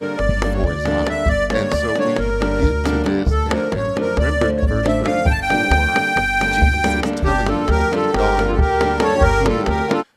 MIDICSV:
0, 0, Header, 1, 6, 480
1, 0, Start_track
1, 0, Key_signature, -2, "minor"
1, 0, Tempo, 441501
1, 1384, Time_signature, 9, 3, 24, 8
1, 10915, End_track
2, 0, Start_track
2, 0, Title_t, "Accordion"
2, 0, Program_c, 0, 21
2, 0, Note_on_c, 0, 70, 75
2, 181, Note_on_c, 0, 74, 85
2, 209, Note_off_c, 0, 70, 0
2, 575, Note_on_c, 0, 73, 59
2, 587, Note_off_c, 0, 74, 0
2, 698, Note_off_c, 0, 73, 0
2, 704, Note_on_c, 0, 74, 80
2, 1182, Note_off_c, 0, 74, 0
2, 1183, Note_on_c, 0, 76, 98
2, 1397, Note_on_c, 0, 74, 101
2, 1398, Note_off_c, 0, 76, 0
2, 1659, Note_on_c, 0, 73, 75
2, 1665, Note_off_c, 0, 74, 0
2, 1875, Note_on_c, 0, 74, 104
2, 1886, Note_off_c, 0, 73, 0
2, 2150, Note_off_c, 0, 74, 0
2, 2165, Note_on_c, 0, 73, 89
2, 2378, Note_on_c, 0, 70, 84
2, 2384, Note_off_c, 0, 73, 0
2, 3287, Note_off_c, 0, 70, 0
2, 3597, Note_on_c, 0, 69, 96
2, 3841, Note_on_c, 0, 70, 71
2, 3845, Note_off_c, 0, 69, 0
2, 4057, Note_off_c, 0, 70, 0
2, 4091, Note_on_c, 0, 73, 78
2, 4314, Note_off_c, 0, 73, 0
2, 4359, Note_on_c, 0, 70, 82
2, 4542, Note_off_c, 0, 70, 0
2, 4558, Note_on_c, 0, 74, 98
2, 4897, Note_off_c, 0, 74, 0
2, 4971, Note_on_c, 0, 73, 50
2, 5054, Note_off_c, 0, 73, 0
2, 5070, Note_on_c, 0, 74, 77
2, 5300, Note_off_c, 0, 74, 0
2, 5302, Note_on_c, 0, 76, 84
2, 5504, Note_on_c, 0, 77, 92
2, 5510, Note_off_c, 0, 76, 0
2, 5711, Note_on_c, 0, 79, 110
2, 5720, Note_off_c, 0, 77, 0
2, 5772, Note_on_c, 0, 81, 94
2, 5788, Note_off_c, 0, 79, 0
2, 5867, Note_off_c, 0, 81, 0
2, 5889, Note_on_c, 0, 79, 115
2, 7612, Note_off_c, 0, 79, 0
2, 7873, Note_on_c, 0, 67, 113
2, 8137, Note_on_c, 0, 69, 76
2, 8146, Note_off_c, 0, 67, 0
2, 8368, Note_off_c, 0, 69, 0
2, 8373, Note_on_c, 0, 70, 109
2, 8642, Note_off_c, 0, 70, 0
2, 8647, Note_on_c, 0, 69, 84
2, 8846, Note_off_c, 0, 69, 0
2, 8873, Note_on_c, 0, 70, 97
2, 9252, Note_on_c, 0, 69, 54
2, 9253, Note_off_c, 0, 70, 0
2, 9347, Note_off_c, 0, 69, 0
2, 9359, Note_on_c, 0, 70, 85
2, 9808, Note_on_c, 0, 73, 103
2, 9831, Note_off_c, 0, 70, 0
2, 10018, Note_on_c, 0, 70, 124
2, 10033, Note_off_c, 0, 73, 0
2, 10298, Note_off_c, 0, 70, 0
2, 10307, Note_on_c, 0, 69, 79
2, 10531, Note_off_c, 0, 69, 0
2, 10531, Note_on_c, 0, 70, 96
2, 10787, Note_on_c, 0, 69, 82
2, 10800, Note_off_c, 0, 70, 0
2, 10915, Note_off_c, 0, 69, 0
2, 10915, End_track
3, 0, Start_track
3, 0, Title_t, "Violin"
3, 0, Program_c, 1, 40
3, 7884, Note_on_c, 1, 62, 73
3, 8125, Note_off_c, 1, 62, 0
3, 8153, Note_on_c, 1, 65, 60
3, 8353, Note_off_c, 1, 65, 0
3, 8363, Note_on_c, 1, 67, 77
3, 8610, Note_off_c, 1, 67, 0
3, 8629, Note_on_c, 1, 65, 59
3, 8835, Note_off_c, 1, 65, 0
3, 8841, Note_on_c, 1, 67, 81
3, 9199, Note_off_c, 1, 67, 0
3, 9218, Note_on_c, 1, 65, 67
3, 9329, Note_off_c, 1, 65, 0
3, 9340, Note_on_c, 1, 67, 86
3, 9774, Note_off_c, 1, 67, 0
3, 9795, Note_on_c, 1, 69, 88
3, 9993, Note_off_c, 1, 69, 0
3, 10000, Note_on_c, 1, 67, 71
3, 10261, Note_off_c, 1, 67, 0
3, 10282, Note_on_c, 1, 65, 73
3, 10496, Note_off_c, 1, 65, 0
3, 10502, Note_on_c, 1, 67, 81
3, 10758, Note_off_c, 1, 67, 0
3, 10769, Note_on_c, 1, 65, 77
3, 10915, Note_off_c, 1, 65, 0
3, 10915, End_track
4, 0, Start_track
4, 0, Title_t, "Nylon-string guitar"
4, 0, Program_c, 2, 24
4, 0, Note_on_c, 2, 50, 54
4, 0, Note_on_c, 2, 55, 47
4, 0, Note_on_c, 2, 58, 55
4, 0, Note_on_c, 2, 62, 53
4, 162, Note_off_c, 2, 50, 0
4, 166, Note_off_c, 2, 55, 0
4, 166, Note_off_c, 2, 58, 0
4, 173, Note_off_c, 2, 62, 0
4, 466, Note_on_c, 2, 50, 58
4, 472, Note_on_c, 2, 55, 46
4, 482, Note_on_c, 2, 58, 51
4, 489, Note_on_c, 2, 62, 63
4, 656, Note_off_c, 2, 50, 0
4, 659, Note_off_c, 2, 55, 0
4, 664, Note_off_c, 2, 58, 0
4, 667, Note_off_c, 2, 62, 0
4, 926, Note_on_c, 2, 50, 69
4, 936, Note_on_c, 2, 55, 57
4, 937, Note_on_c, 2, 58, 52
4, 948, Note_on_c, 2, 62, 68
4, 1118, Note_off_c, 2, 50, 0
4, 1120, Note_off_c, 2, 55, 0
4, 1122, Note_off_c, 2, 58, 0
4, 1128, Note_off_c, 2, 62, 0
4, 1142, Note_on_c, 2, 50, 57
4, 1147, Note_on_c, 2, 55, 50
4, 1154, Note_on_c, 2, 58, 55
4, 1161, Note_on_c, 2, 62, 67
4, 1333, Note_off_c, 2, 50, 0
4, 1335, Note_off_c, 2, 55, 0
4, 1340, Note_off_c, 2, 58, 0
4, 1343, Note_off_c, 2, 62, 0
4, 1632, Note_on_c, 2, 50, 62
4, 1639, Note_on_c, 2, 55, 52
4, 1647, Note_on_c, 2, 58, 51
4, 1652, Note_on_c, 2, 62, 64
4, 1827, Note_off_c, 2, 50, 0
4, 1828, Note_off_c, 2, 55, 0
4, 1834, Note_off_c, 2, 58, 0
4, 1835, Note_off_c, 2, 62, 0
4, 2135, Note_on_c, 2, 50, 62
4, 2146, Note_on_c, 2, 55, 49
4, 2154, Note_on_c, 2, 58, 47
4, 2160, Note_on_c, 2, 62, 60
4, 2324, Note_off_c, 2, 50, 0
4, 2329, Note_off_c, 2, 55, 0
4, 2333, Note_off_c, 2, 58, 0
4, 2336, Note_off_c, 2, 62, 0
4, 2611, Note_on_c, 2, 50, 65
4, 2618, Note_on_c, 2, 55, 52
4, 2625, Note_on_c, 2, 58, 56
4, 2632, Note_on_c, 2, 62, 62
4, 2807, Note_off_c, 2, 50, 0
4, 2811, Note_off_c, 2, 55, 0
4, 2813, Note_off_c, 2, 58, 0
4, 2818, Note_off_c, 2, 62, 0
4, 3086, Note_on_c, 2, 50, 79
4, 3098, Note_on_c, 2, 55, 68
4, 3107, Note_on_c, 2, 58, 72
4, 3110, Note_on_c, 2, 62, 84
4, 3276, Note_off_c, 2, 50, 0
4, 3282, Note_off_c, 2, 55, 0
4, 3286, Note_off_c, 2, 58, 0
4, 3287, Note_off_c, 2, 62, 0
4, 3300, Note_on_c, 2, 50, 71
4, 3311, Note_on_c, 2, 55, 65
4, 3317, Note_on_c, 2, 58, 60
4, 3324, Note_on_c, 2, 62, 75
4, 3492, Note_off_c, 2, 50, 0
4, 3497, Note_off_c, 2, 55, 0
4, 3501, Note_off_c, 2, 58, 0
4, 3503, Note_off_c, 2, 62, 0
4, 3790, Note_on_c, 2, 50, 56
4, 3804, Note_on_c, 2, 53, 56
4, 3809, Note_on_c, 2, 57, 52
4, 3814, Note_on_c, 2, 62, 67
4, 3985, Note_off_c, 2, 50, 0
4, 3992, Note_off_c, 2, 53, 0
4, 3995, Note_off_c, 2, 57, 0
4, 3997, Note_off_c, 2, 62, 0
4, 4301, Note_on_c, 2, 50, 51
4, 4303, Note_on_c, 2, 53, 52
4, 4312, Note_on_c, 2, 57, 50
4, 4317, Note_on_c, 2, 62, 62
4, 4487, Note_off_c, 2, 53, 0
4, 4488, Note_off_c, 2, 50, 0
4, 4492, Note_off_c, 2, 57, 0
4, 4495, Note_off_c, 2, 62, 0
4, 4797, Note_on_c, 2, 50, 52
4, 4805, Note_on_c, 2, 53, 54
4, 4814, Note_on_c, 2, 57, 50
4, 4817, Note_on_c, 2, 62, 63
4, 4981, Note_off_c, 2, 50, 0
4, 4985, Note_off_c, 2, 53, 0
4, 4990, Note_off_c, 2, 57, 0
4, 4991, Note_off_c, 2, 62, 0
4, 5255, Note_on_c, 2, 50, 62
4, 5263, Note_on_c, 2, 53, 59
4, 5273, Note_on_c, 2, 57, 56
4, 5278, Note_on_c, 2, 62, 77
4, 5441, Note_off_c, 2, 50, 0
4, 5445, Note_off_c, 2, 53, 0
4, 5451, Note_off_c, 2, 57, 0
4, 5453, Note_off_c, 2, 62, 0
4, 5478, Note_on_c, 2, 50, 59
4, 5484, Note_on_c, 2, 53, 58
4, 5490, Note_on_c, 2, 57, 53
4, 5494, Note_on_c, 2, 62, 66
4, 5662, Note_off_c, 2, 50, 0
4, 5666, Note_off_c, 2, 53, 0
4, 5667, Note_off_c, 2, 57, 0
4, 5670, Note_off_c, 2, 62, 0
4, 5973, Note_on_c, 2, 50, 55
4, 5981, Note_on_c, 2, 55, 58
4, 5986, Note_on_c, 2, 58, 53
4, 6000, Note_on_c, 2, 62, 65
4, 6158, Note_off_c, 2, 50, 0
4, 6162, Note_off_c, 2, 55, 0
4, 6165, Note_off_c, 2, 58, 0
4, 6171, Note_off_c, 2, 62, 0
4, 6451, Note_on_c, 2, 50, 53
4, 6459, Note_on_c, 2, 55, 51
4, 6467, Note_on_c, 2, 58, 52
4, 6473, Note_on_c, 2, 62, 62
4, 6643, Note_off_c, 2, 50, 0
4, 6647, Note_off_c, 2, 55, 0
4, 6651, Note_off_c, 2, 58, 0
4, 6654, Note_off_c, 2, 62, 0
4, 6961, Note_on_c, 2, 50, 64
4, 6967, Note_on_c, 2, 55, 52
4, 6980, Note_on_c, 2, 58, 61
4, 6985, Note_on_c, 2, 62, 82
4, 7145, Note_off_c, 2, 50, 0
4, 7147, Note_off_c, 2, 55, 0
4, 7155, Note_off_c, 2, 58, 0
4, 7155, Note_off_c, 2, 62, 0
4, 7430, Note_on_c, 2, 50, 74
4, 7435, Note_on_c, 2, 55, 69
4, 7443, Note_on_c, 2, 58, 72
4, 7453, Note_on_c, 2, 62, 77
4, 7611, Note_off_c, 2, 50, 0
4, 7613, Note_off_c, 2, 55, 0
4, 7617, Note_off_c, 2, 58, 0
4, 7622, Note_off_c, 2, 62, 0
4, 7655, Note_on_c, 2, 55, 60
4, 7656, Note_on_c, 2, 50, 68
4, 7658, Note_on_c, 2, 58, 65
4, 7672, Note_on_c, 2, 62, 73
4, 7831, Note_off_c, 2, 55, 0
4, 7833, Note_off_c, 2, 50, 0
4, 7833, Note_off_c, 2, 58, 0
4, 7840, Note_off_c, 2, 62, 0
4, 8113, Note_on_c, 2, 50, 65
4, 8125, Note_on_c, 2, 55, 55
4, 8130, Note_on_c, 2, 58, 54
4, 8138, Note_on_c, 2, 62, 65
4, 8309, Note_off_c, 2, 50, 0
4, 8315, Note_off_c, 2, 55, 0
4, 8318, Note_off_c, 2, 58, 0
4, 8319, Note_off_c, 2, 62, 0
4, 8606, Note_on_c, 2, 50, 62
4, 8616, Note_on_c, 2, 55, 62
4, 8623, Note_on_c, 2, 58, 49
4, 8631, Note_on_c, 2, 62, 73
4, 8801, Note_off_c, 2, 50, 0
4, 8806, Note_off_c, 2, 55, 0
4, 8810, Note_off_c, 2, 58, 0
4, 8812, Note_off_c, 2, 62, 0
4, 9101, Note_on_c, 2, 50, 56
4, 9112, Note_on_c, 2, 55, 50
4, 9120, Note_on_c, 2, 58, 49
4, 9125, Note_on_c, 2, 62, 70
4, 9294, Note_off_c, 2, 50, 0
4, 9301, Note_off_c, 2, 55, 0
4, 9303, Note_off_c, 2, 58, 0
4, 9307, Note_off_c, 2, 62, 0
4, 9579, Note_on_c, 2, 50, 72
4, 9586, Note_on_c, 2, 55, 62
4, 9590, Note_on_c, 2, 58, 64
4, 9602, Note_on_c, 2, 62, 74
4, 9764, Note_off_c, 2, 50, 0
4, 9768, Note_off_c, 2, 58, 0
4, 9769, Note_off_c, 2, 55, 0
4, 9776, Note_off_c, 2, 62, 0
4, 9792, Note_on_c, 2, 50, 51
4, 9795, Note_on_c, 2, 55, 59
4, 9796, Note_on_c, 2, 58, 61
4, 9803, Note_on_c, 2, 62, 69
4, 9980, Note_off_c, 2, 50, 0
4, 9980, Note_off_c, 2, 55, 0
4, 9982, Note_off_c, 2, 58, 0
4, 9985, Note_off_c, 2, 62, 0
4, 10270, Note_on_c, 2, 50, 55
4, 10271, Note_on_c, 2, 55, 56
4, 10276, Note_on_c, 2, 58, 59
4, 10283, Note_on_c, 2, 62, 71
4, 10466, Note_off_c, 2, 55, 0
4, 10467, Note_off_c, 2, 50, 0
4, 10469, Note_off_c, 2, 58, 0
4, 10473, Note_off_c, 2, 62, 0
4, 10755, Note_on_c, 2, 50, 57
4, 10759, Note_on_c, 2, 55, 54
4, 10761, Note_on_c, 2, 58, 57
4, 10773, Note_on_c, 2, 62, 76
4, 10915, Note_off_c, 2, 50, 0
4, 10915, Note_off_c, 2, 55, 0
4, 10915, Note_off_c, 2, 58, 0
4, 10915, Note_off_c, 2, 62, 0
4, 10915, End_track
5, 0, Start_track
5, 0, Title_t, "Upright bass"
5, 0, Program_c, 3, 32
5, 207, Note_on_c, 3, 31, 72
5, 691, Note_on_c, 3, 38, 75
5, 708, Note_off_c, 3, 31, 0
5, 1104, Note_off_c, 3, 38, 0
5, 1375, Note_on_c, 3, 31, 83
5, 1672, Note_off_c, 3, 31, 0
5, 1877, Note_on_c, 3, 38, 90
5, 2037, Note_off_c, 3, 38, 0
5, 2369, Note_on_c, 3, 31, 63
5, 2866, Note_on_c, 3, 38, 73
5, 2882, Note_off_c, 3, 31, 0
5, 3274, Note_off_c, 3, 38, 0
5, 3550, Note_on_c, 3, 38, 71
5, 3843, Note_off_c, 3, 38, 0
5, 4055, Note_on_c, 3, 33, 93
5, 4210, Note_off_c, 3, 33, 0
5, 4536, Note_on_c, 3, 38, 74
5, 5037, Note_on_c, 3, 33, 73
5, 5053, Note_off_c, 3, 38, 0
5, 5443, Note_off_c, 3, 33, 0
5, 5710, Note_on_c, 3, 31, 74
5, 6004, Note_off_c, 3, 31, 0
5, 6201, Note_on_c, 3, 38, 87
5, 6361, Note_off_c, 3, 38, 0
5, 6698, Note_on_c, 3, 31, 80
5, 7186, Note_on_c, 3, 38, 67
5, 7202, Note_off_c, 3, 31, 0
5, 7596, Note_off_c, 3, 38, 0
5, 7873, Note_on_c, 3, 31, 71
5, 8166, Note_off_c, 3, 31, 0
5, 8354, Note_on_c, 3, 38, 102
5, 8516, Note_off_c, 3, 38, 0
5, 8845, Note_on_c, 3, 31, 72
5, 9338, Note_on_c, 3, 38, 62
5, 9354, Note_off_c, 3, 31, 0
5, 9749, Note_off_c, 3, 38, 0
5, 10032, Note_on_c, 3, 31, 78
5, 10325, Note_off_c, 3, 31, 0
5, 10515, Note_on_c, 3, 38, 89
5, 10676, Note_off_c, 3, 38, 0
5, 10915, End_track
6, 0, Start_track
6, 0, Title_t, "Davul"
6, 98, Note_on_c, 9, 37, 20
6, 205, Note_off_c, 9, 37, 0
6, 205, Note_on_c, 9, 37, 47
6, 314, Note_off_c, 9, 37, 0
6, 337, Note_on_c, 9, 37, 21
6, 446, Note_off_c, 9, 37, 0
6, 457, Note_on_c, 9, 37, 66
6, 566, Note_off_c, 9, 37, 0
6, 684, Note_on_c, 9, 43, 68
6, 792, Note_off_c, 9, 43, 0
6, 929, Note_on_c, 9, 37, 60
6, 1038, Note_off_c, 9, 37, 0
6, 1159, Note_on_c, 9, 37, 62
6, 1268, Note_off_c, 9, 37, 0
6, 1368, Note_on_c, 9, 43, 77
6, 1477, Note_off_c, 9, 43, 0
6, 1632, Note_on_c, 9, 37, 65
6, 1741, Note_off_c, 9, 37, 0
6, 1866, Note_on_c, 9, 37, 62
6, 1975, Note_off_c, 9, 37, 0
6, 1993, Note_on_c, 9, 37, 24
6, 2101, Note_off_c, 9, 37, 0
6, 2126, Note_on_c, 9, 37, 53
6, 2235, Note_off_c, 9, 37, 0
6, 2250, Note_on_c, 9, 37, 23
6, 2353, Note_off_c, 9, 37, 0
6, 2353, Note_on_c, 9, 37, 59
6, 2462, Note_off_c, 9, 37, 0
6, 2498, Note_on_c, 9, 37, 23
6, 2606, Note_off_c, 9, 37, 0
6, 2630, Note_on_c, 9, 37, 64
6, 2738, Note_off_c, 9, 37, 0
6, 2853, Note_on_c, 9, 43, 81
6, 2962, Note_off_c, 9, 43, 0
6, 3104, Note_on_c, 9, 37, 67
6, 3213, Note_off_c, 9, 37, 0
6, 3329, Note_on_c, 9, 37, 62
6, 3438, Note_off_c, 9, 37, 0
6, 3550, Note_on_c, 9, 43, 92
6, 3658, Note_off_c, 9, 43, 0
6, 3818, Note_on_c, 9, 37, 84
6, 3927, Note_off_c, 9, 37, 0
6, 4046, Note_on_c, 9, 37, 58
6, 4155, Note_off_c, 9, 37, 0
6, 4186, Note_on_c, 9, 37, 23
6, 4295, Note_off_c, 9, 37, 0
6, 4314, Note_on_c, 9, 37, 60
6, 4423, Note_off_c, 9, 37, 0
6, 4424, Note_on_c, 9, 37, 21
6, 4532, Note_off_c, 9, 37, 0
6, 4534, Note_on_c, 9, 37, 57
6, 4643, Note_off_c, 9, 37, 0
6, 4671, Note_on_c, 9, 37, 23
6, 4780, Note_off_c, 9, 37, 0
6, 4799, Note_on_c, 9, 37, 64
6, 4908, Note_off_c, 9, 37, 0
6, 5030, Note_on_c, 9, 43, 83
6, 5138, Note_off_c, 9, 43, 0
6, 5281, Note_on_c, 9, 37, 63
6, 5390, Note_off_c, 9, 37, 0
6, 5498, Note_on_c, 9, 37, 62
6, 5607, Note_off_c, 9, 37, 0
6, 5719, Note_on_c, 9, 43, 99
6, 5828, Note_off_c, 9, 43, 0
6, 5983, Note_on_c, 9, 37, 65
6, 6092, Note_off_c, 9, 37, 0
6, 6092, Note_on_c, 9, 37, 27
6, 6201, Note_off_c, 9, 37, 0
6, 6213, Note_on_c, 9, 37, 67
6, 6322, Note_off_c, 9, 37, 0
6, 6479, Note_on_c, 9, 37, 68
6, 6587, Note_off_c, 9, 37, 0
6, 6587, Note_on_c, 9, 37, 23
6, 6696, Note_off_c, 9, 37, 0
6, 6708, Note_on_c, 9, 37, 62
6, 6817, Note_off_c, 9, 37, 0
6, 6972, Note_on_c, 9, 37, 70
6, 7080, Note_off_c, 9, 37, 0
6, 7080, Note_on_c, 9, 37, 25
6, 7189, Note_off_c, 9, 37, 0
6, 7194, Note_on_c, 9, 43, 96
6, 7303, Note_off_c, 9, 43, 0
6, 7323, Note_on_c, 9, 37, 23
6, 7432, Note_off_c, 9, 37, 0
6, 7439, Note_on_c, 9, 37, 66
6, 7542, Note_off_c, 9, 37, 0
6, 7542, Note_on_c, 9, 37, 28
6, 7646, Note_off_c, 9, 37, 0
6, 7646, Note_on_c, 9, 37, 73
6, 7755, Note_off_c, 9, 37, 0
6, 7755, Note_on_c, 9, 37, 31
6, 7853, Note_on_c, 9, 43, 74
6, 7864, Note_off_c, 9, 37, 0
6, 7962, Note_off_c, 9, 43, 0
6, 8116, Note_on_c, 9, 37, 61
6, 8224, Note_off_c, 9, 37, 0
6, 8348, Note_on_c, 9, 37, 51
6, 8457, Note_off_c, 9, 37, 0
6, 8485, Note_on_c, 9, 37, 25
6, 8594, Note_off_c, 9, 37, 0
6, 8620, Note_on_c, 9, 37, 53
6, 8729, Note_off_c, 9, 37, 0
6, 8741, Note_on_c, 9, 37, 23
6, 8849, Note_off_c, 9, 37, 0
6, 8854, Note_on_c, 9, 37, 68
6, 8963, Note_off_c, 9, 37, 0
6, 8993, Note_on_c, 9, 37, 23
6, 9102, Note_off_c, 9, 37, 0
6, 9122, Note_on_c, 9, 37, 58
6, 9230, Note_off_c, 9, 37, 0
6, 9336, Note_on_c, 9, 43, 91
6, 9445, Note_off_c, 9, 43, 0
6, 9577, Note_on_c, 9, 37, 64
6, 9686, Note_off_c, 9, 37, 0
6, 9785, Note_on_c, 9, 37, 74
6, 9894, Note_off_c, 9, 37, 0
6, 10015, Note_on_c, 9, 43, 88
6, 10123, Note_off_c, 9, 43, 0
6, 10283, Note_on_c, 9, 37, 75
6, 10392, Note_off_c, 9, 37, 0
6, 10506, Note_on_c, 9, 37, 58
6, 10615, Note_off_c, 9, 37, 0
6, 10642, Note_on_c, 9, 37, 27
6, 10750, Note_off_c, 9, 37, 0
6, 10775, Note_on_c, 9, 37, 65
6, 10884, Note_off_c, 9, 37, 0
6, 10915, End_track
0, 0, End_of_file